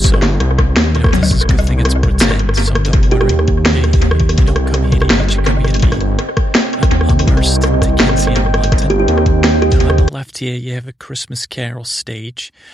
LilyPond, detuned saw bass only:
\new Staff \with { instrumentName = "Detuned saw bass" } { \clef bass \time 4/4 \key c \minor \tempo 4 = 166 g,,4 c,4 ees,2 | c,2 g,,2~ | g,,4 ees,2. | c,2 g,,2~ |
g,,4 r2 ees,4 | c,2 g,,2~ | g,,4 ees,2. | }